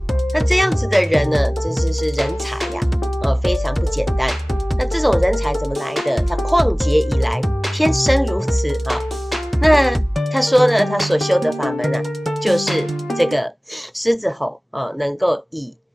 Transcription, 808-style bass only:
0.09 0.39 C2 loud
0.41 0.63 C2 loud
0.62 0.71 C3 loud
0.72 1.12 G2 loud
1.14 1.34 C3 loud
1.35 1.68 C2 loud
1.66 1.76 C3 loud
1.77 2.78 C2 loud
2.82 3.22 C2 loud
3.24 3.44 C2 loud
3.45 3.75 G1 loud
3.76 4.06 G1 loud
4.08 4.30 G1 loud
4.29 4.49 D2 loud
4.50 4.70 G1 loud
4.71 5.11 G1 loud
5.13 5.73 G1 loud
6.17 6.58 G1 loud
6.59 6.79 F1 loud
6.80 7.11 C2 loud
7.12 7.34 C2 loud
7.33 7.43 C3 loud
7.43 7.84 G2 loud
7.85 8.05 C3 loud
8.06 8.39 C2 loud
8.38 8.48 C3 loud
8.48 9.49 C2 loud
9.53 9.93 C2 loud
9.95 10.16 G1 loud

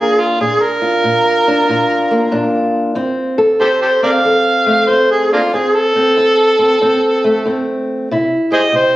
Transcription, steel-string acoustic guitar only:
0.00 0.36 A#2 medium
0.00 0.38 A#3 medium
0.00 0.38 D4 medium
0.00 0.81 F4 medium
0.40 1.00 A#2 medium
0.40 1.46 D4 medium
0.82 1.70 F4 medium
1.04 1.63 A#2 medium
1.48 2.31 D4 medium
1.69 2.28 A#2 medium
1.69 3.38 F4 medium
2.11 2.94 A#3 medium
2.32 2.91 A#2 medium
2.32 2.93 D4 medium
2.95 3.55 F2 medium
2.95 4.02 C4 medium
3.38 4.25 A4 medium
3.60 4.20 F2 medium
4.03 4.89 C4 medium
4.25 4.84 F2 medium
4.25 5.50 A4 medium
4.66 5.50 A3 medium
4.88 5.48 F2 medium
4.88 5.53 C4 medium
5.53 6.13 F2 medium
5.53 5.95 C4 medium
5.96 6.58 C4 medium
6.17 6.77 F2 medium
6.59 6.82 C4 medium
6.81 7.41 F2 medium
6.81 7.45 C4 medium
7.24 8.08 A3 medium
7.46 8.05 F2 medium
7.46 8.10 C4 medium
8.11 8.70 C3 medium
8.11 8.95 E4 medium
8.52 8.95 G4 medium
8.72 8.95 C3 medium

